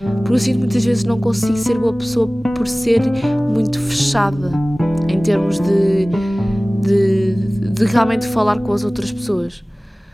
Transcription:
0, 0, Header, 1, 2, 480
1, 0, Start_track
1, 0, Tempo, 789474
1, 36, Time_signature, 4, 2, 24, 8
1, 5766, End_track
2, 0, Start_track
2, 0, Title_t, "Hollow-body jazz guitar"
2, 0, Program_c, 0, 26
2, 0, Note_on_c, 0, 55, 78
2, 36, Note_on_c, 0, 45, 70
2, 853, Note_off_c, 0, 55, 0
2, 868, Note_on_c, 0, 57, 78
2, 1006, Note_off_c, 0, 57, 0
2, 1009, Note_on_c, 0, 59, 94
2, 1481, Note_off_c, 0, 59, 0
2, 1490, Note_on_c, 0, 59, 88
2, 1795, Note_off_c, 0, 45, 0
2, 1802, Note_on_c, 0, 45, 61
2, 1820, Note_on_c, 0, 60, 88
2, 1953, Note_off_c, 0, 45, 0
2, 1954, Note_off_c, 0, 59, 0
2, 1958, Note_on_c, 0, 47, 70
2, 1962, Note_off_c, 0, 60, 0
2, 1962, Note_on_c, 0, 59, 50
2, 1969, Note_on_c, 0, 62, 97
2, 2426, Note_off_c, 0, 47, 0
2, 2429, Note_on_c, 0, 49, 59
2, 2756, Note_on_c, 0, 50, 58
2, 2761, Note_off_c, 0, 49, 0
2, 2910, Note_off_c, 0, 50, 0
2, 2915, Note_on_c, 0, 52, 74
2, 2916, Note_off_c, 0, 62, 0
2, 2918, Note_off_c, 0, 59, 0
2, 2921, Note_on_c, 0, 56, 47
2, 2924, Note_on_c, 0, 62, 47
2, 2929, Note_on_c, 0, 64, 45
2, 2932, Note_on_c, 0, 71, 49
2, 3239, Note_off_c, 0, 62, 0
2, 3246, Note_on_c, 0, 62, 48
2, 3252, Note_off_c, 0, 64, 0
2, 3254, Note_off_c, 0, 71, 0
2, 3254, Note_on_c, 0, 64, 48
2, 3257, Note_on_c, 0, 71, 48
2, 3398, Note_off_c, 0, 52, 0
2, 3400, Note_on_c, 0, 53, 67
2, 3721, Note_off_c, 0, 56, 0
2, 3727, Note_off_c, 0, 53, 0
2, 3728, Note_on_c, 0, 56, 62
2, 3733, Note_on_c, 0, 55, 93
2, 3750, Note_off_c, 0, 56, 0
2, 3858, Note_off_c, 0, 62, 0
2, 3881, Note_on_c, 0, 45, 73
2, 3899, Note_off_c, 0, 71, 0
2, 4836, Note_off_c, 0, 55, 0
2, 4838, Note_on_c, 0, 59, 105
2, 5766, Note_off_c, 0, 45, 0
2, 5766, Note_off_c, 0, 59, 0
2, 5766, Note_off_c, 0, 64, 0
2, 5766, End_track
0, 0, End_of_file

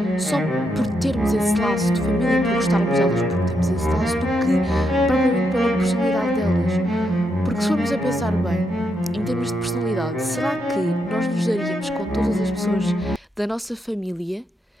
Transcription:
0, 0, Header, 1, 2, 480
1, 0, Start_track
1, 0, Key_signature, -5, "minor"
1, 0, Tempo, 869565
1, 622, Time_signature, 3, 2, 24, 8
1, 1584, Tempo, 902256
1, 2544, Tempo, 878477
1, 3984, Tempo, 927357
1, 4944, Tempo, 966184
1, 6384, Tempo, 936037
1, 6945, End_track
2, 0, Start_track
2, 0, Title_t, "Cello"
2, 0, Program_c, 0, 42
2, 29, Note_on_c, 0, 54, 61
2, 143, Note_off_c, 0, 54, 0
2, 148, Note_on_c, 0, 51, 69
2, 262, Note_off_c, 0, 51, 0
2, 267, Note_on_c, 0, 48, 61
2, 382, Note_off_c, 0, 48, 0
2, 383, Note_on_c, 0, 44, 57
2, 500, Note_off_c, 0, 44, 0
2, 505, Note_on_c, 0, 41, 58
2, 622, Note_off_c, 0, 41, 0
2, 624, Note_on_c, 0, 37, 82
2, 742, Note_off_c, 0, 37, 0
2, 755, Note_on_c, 0, 56, 63
2, 868, Note_off_c, 0, 56, 0
2, 873, Note_on_c, 0, 58, 67
2, 987, Note_off_c, 0, 58, 0
2, 996, Note_on_c, 0, 53, 68
2, 1108, Note_off_c, 0, 53, 0
2, 1108, Note_on_c, 0, 37, 65
2, 1225, Note_off_c, 0, 37, 0
2, 1229, Note_on_c, 0, 60, 75
2, 1345, Note_off_c, 0, 60, 0
2, 1349, Note_on_c, 0, 58, 74
2, 1464, Note_off_c, 0, 58, 0
2, 1467, Note_on_c, 0, 53, 73
2, 1583, Note_off_c, 0, 53, 0
2, 1589, Note_on_c, 0, 49, 75
2, 1701, Note_off_c, 0, 49, 0
2, 1708, Note_on_c, 0, 46, 63
2, 1821, Note_off_c, 0, 46, 0
2, 1825, Note_on_c, 0, 42, 64
2, 1942, Note_off_c, 0, 42, 0
2, 1946, Note_on_c, 0, 41, 62
2, 2065, Note_off_c, 0, 41, 0
2, 2069, Note_on_c, 0, 39, 84
2, 2188, Note_off_c, 0, 39, 0
2, 2197, Note_on_c, 0, 58, 61
2, 2311, Note_off_c, 0, 58, 0
2, 2318, Note_on_c, 0, 60, 66
2, 2429, Note_off_c, 0, 60, 0
2, 2438, Note_on_c, 0, 54, 66
2, 2547, Note_on_c, 0, 39, 77
2, 2548, Note_off_c, 0, 54, 0
2, 2662, Note_off_c, 0, 39, 0
2, 2665, Note_on_c, 0, 61, 77
2, 2780, Note_off_c, 0, 61, 0
2, 2785, Note_on_c, 0, 60, 78
2, 2899, Note_off_c, 0, 60, 0
2, 2909, Note_on_c, 0, 54, 64
2, 3020, Note_off_c, 0, 54, 0
2, 3021, Note_on_c, 0, 58, 85
2, 3135, Note_off_c, 0, 58, 0
2, 3141, Note_on_c, 0, 54, 63
2, 3256, Note_off_c, 0, 54, 0
2, 3260, Note_on_c, 0, 61, 68
2, 3376, Note_off_c, 0, 61, 0
2, 3381, Note_on_c, 0, 60, 67
2, 3497, Note_off_c, 0, 60, 0
2, 3497, Note_on_c, 0, 41, 78
2, 3616, Note_off_c, 0, 41, 0
2, 3627, Note_on_c, 0, 54, 59
2, 3742, Note_off_c, 0, 54, 0
2, 3748, Note_on_c, 0, 57, 63
2, 3864, Note_off_c, 0, 57, 0
2, 3872, Note_on_c, 0, 53, 55
2, 3987, Note_on_c, 0, 42, 68
2, 3988, Note_off_c, 0, 53, 0
2, 4101, Note_off_c, 0, 42, 0
2, 4107, Note_on_c, 0, 56, 60
2, 4220, Note_off_c, 0, 56, 0
2, 4224, Note_on_c, 0, 58, 59
2, 4338, Note_off_c, 0, 58, 0
2, 4344, Note_on_c, 0, 49, 54
2, 4455, Note_on_c, 0, 41, 66
2, 4459, Note_off_c, 0, 49, 0
2, 4575, Note_off_c, 0, 41, 0
2, 4589, Note_on_c, 0, 54, 53
2, 4703, Note_off_c, 0, 54, 0
2, 4709, Note_on_c, 0, 57, 51
2, 4825, Note_off_c, 0, 57, 0
2, 4834, Note_on_c, 0, 53, 45
2, 4949, Note_off_c, 0, 53, 0
2, 4951, Note_on_c, 0, 46, 59
2, 5413, Note_off_c, 0, 46, 0
2, 5421, Note_on_c, 0, 48, 51
2, 5537, Note_off_c, 0, 48, 0
2, 5542, Note_on_c, 0, 63, 49
2, 5657, Note_off_c, 0, 63, 0
2, 5663, Note_on_c, 0, 61, 50
2, 5777, Note_off_c, 0, 61, 0
2, 5781, Note_on_c, 0, 53, 43
2, 5895, Note_off_c, 0, 53, 0
2, 5902, Note_on_c, 0, 60, 55
2, 6016, Note_off_c, 0, 60, 0
2, 6022, Note_on_c, 0, 53, 41
2, 6140, Note_off_c, 0, 53, 0
2, 6144, Note_on_c, 0, 63, 45
2, 6263, Note_off_c, 0, 63, 0
2, 6266, Note_on_c, 0, 61, 44
2, 6386, Note_off_c, 0, 61, 0
2, 6392, Note_on_c, 0, 37, 72
2, 6512, Note_off_c, 0, 37, 0
2, 6522, Note_on_c, 0, 54, 51
2, 6636, Note_off_c, 0, 54, 0
2, 6646, Note_on_c, 0, 56, 58
2, 6757, Note_off_c, 0, 56, 0
2, 6768, Note_on_c, 0, 53, 58
2, 6875, Note_off_c, 0, 53, 0
2, 6879, Note_on_c, 0, 37, 61
2, 6945, Note_off_c, 0, 37, 0
2, 6945, End_track
0, 0, End_of_file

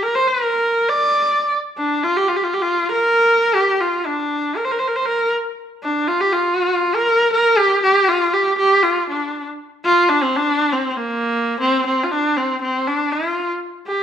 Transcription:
0, 0, Header, 1, 2, 480
1, 0, Start_track
1, 0, Tempo, 503778
1, 1453, Time_signature, 4, 2, 24, 8
1, 13363, End_track
2, 0, Start_track
2, 0, Title_t, "Horsehead fiddle"
2, 0, Program_c, 0, 110
2, 26, Note_on_c, 0, 70, 83
2, 144, Note_on_c, 0, 72, 84
2, 158, Note_off_c, 0, 70, 0
2, 263, Note_on_c, 0, 70, 85
2, 277, Note_off_c, 0, 72, 0
2, 844, Note_on_c, 0, 74, 98
2, 858, Note_off_c, 0, 70, 0
2, 1449, Note_off_c, 0, 74, 0
2, 1692, Note_on_c, 0, 62, 81
2, 1939, Note_on_c, 0, 65, 89
2, 1953, Note_off_c, 0, 62, 0
2, 2060, Note_on_c, 0, 67, 89
2, 2074, Note_off_c, 0, 65, 0
2, 2173, Note_on_c, 0, 65, 77
2, 2188, Note_off_c, 0, 67, 0
2, 2252, Note_on_c, 0, 67, 74
2, 2266, Note_off_c, 0, 65, 0
2, 2324, Note_on_c, 0, 65, 75
2, 2338, Note_off_c, 0, 67, 0
2, 2413, Note_on_c, 0, 67, 77
2, 2427, Note_off_c, 0, 65, 0
2, 2495, Note_on_c, 0, 65, 90
2, 2509, Note_off_c, 0, 67, 0
2, 2774, Note_off_c, 0, 65, 0
2, 2780, Note_on_c, 0, 70, 103
2, 3377, Note_on_c, 0, 67, 93
2, 3391, Note_off_c, 0, 70, 0
2, 3622, Note_on_c, 0, 65, 81
2, 3637, Note_off_c, 0, 67, 0
2, 3868, Note_on_c, 0, 62, 82
2, 3882, Note_off_c, 0, 65, 0
2, 4348, Note_on_c, 0, 70, 65
2, 4362, Note_off_c, 0, 62, 0
2, 4423, Note_on_c, 0, 72, 70
2, 4437, Note_off_c, 0, 70, 0
2, 4492, Note_on_c, 0, 70, 68
2, 4506, Note_off_c, 0, 72, 0
2, 4563, Note_on_c, 0, 72, 64
2, 4577, Note_off_c, 0, 70, 0
2, 4642, Note_on_c, 0, 70, 65
2, 4656, Note_off_c, 0, 72, 0
2, 4723, Note_on_c, 0, 72, 68
2, 4737, Note_off_c, 0, 70, 0
2, 4813, Note_on_c, 0, 70, 84
2, 4828, Note_off_c, 0, 72, 0
2, 5067, Note_off_c, 0, 70, 0
2, 5559, Note_on_c, 0, 62, 86
2, 5787, Note_on_c, 0, 65, 92
2, 5802, Note_off_c, 0, 62, 0
2, 5912, Note_on_c, 0, 67, 95
2, 5926, Note_off_c, 0, 65, 0
2, 6027, Note_on_c, 0, 65, 92
2, 6042, Note_off_c, 0, 67, 0
2, 6619, Note_on_c, 0, 70, 97
2, 6633, Note_off_c, 0, 65, 0
2, 6976, Note_off_c, 0, 70, 0
2, 6982, Note_on_c, 0, 70, 94
2, 7217, Note_on_c, 0, 67, 103
2, 7232, Note_off_c, 0, 70, 0
2, 7453, Note_off_c, 0, 67, 0
2, 7459, Note_on_c, 0, 67, 98
2, 7698, Note_on_c, 0, 65, 94
2, 7713, Note_off_c, 0, 67, 0
2, 7941, Note_on_c, 0, 67, 87
2, 7955, Note_off_c, 0, 65, 0
2, 8172, Note_off_c, 0, 67, 0
2, 8178, Note_on_c, 0, 67, 92
2, 8412, Note_on_c, 0, 65, 82
2, 8426, Note_off_c, 0, 67, 0
2, 8657, Note_off_c, 0, 65, 0
2, 8664, Note_on_c, 0, 62, 69
2, 8998, Note_off_c, 0, 62, 0
2, 9387, Note_on_c, 0, 65, 103
2, 9612, Note_on_c, 0, 62, 99
2, 9626, Note_off_c, 0, 65, 0
2, 9738, Note_on_c, 0, 60, 89
2, 9752, Note_off_c, 0, 62, 0
2, 9871, Note_on_c, 0, 62, 98
2, 9885, Note_off_c, 0, 60, 0
2, 10217, Note_on_c, 0, 60, 85
2, 10231, Note_off_c, 0, 62, 0
2, 10387, Note_off_c, 0, 60, 0
2, 10387, Note_on_c, 0, 60, 65
2, 10448, Note_on_c, 0, 58, 89
2, 10462, Note_off_c, 0, 60, 0
2, 11047, Note_off_c, 0, 58, 0
2, 11053, Note_on_c, 0, 60, 97
2, 11279, Note_off_c, 0, 60, 0
2, 11301, Note_on_c, 0, 60, 84
2, 11468, Note_on_c, 0, 65, 59
2, 11482, Note_off_c, 0, 60, 0
2, 11539, Note_on_c, 0, 62, 88
2, 11553, Note_off_c, 0, 65, 0
2, 11782, Note_on_c, 0, 60, 79
2, 11796, Note_off_c, 0, 62, 0
2, 12014, Note_off_c, 0, 60, 0
2, 12020, Note_on_c, 0, 60, 82
2, 12263, Note_on_c, 0, 62, 86
2, 12277, Note_off_c, 0, 60, 0
2, 12502, Note_on_c, 0, 65, 77
2, 12516, Note_off_c, 0, 62, 0
2, 12857, Note_off_c, 0, 65, 0
2, 13216, Note_on_c, 0, 67, 76
2, 13363, Note_off_c, 0, 67, 0
2, 13363, End_track
0, 0, End_of_file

